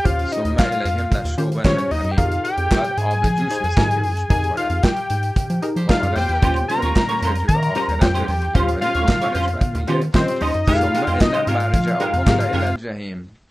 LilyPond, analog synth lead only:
\new Staff \with { instrumentName = "Analog synth lead" } { \time 4/4 \key f \minor \tempo 4 = 113 f''8 ees''8 f''4. r8 des''8 ees''16. g''32 | f''8 g''4 aes''2~ aes''8 | aes''8 f''8 g''4. r8 f''8 g''8~ | g''8 bes''4. bes''4 g''4 |
f''8 f''2 r8 c''8 ees''8 | f''4 ees''8 f''2~ f''8 | }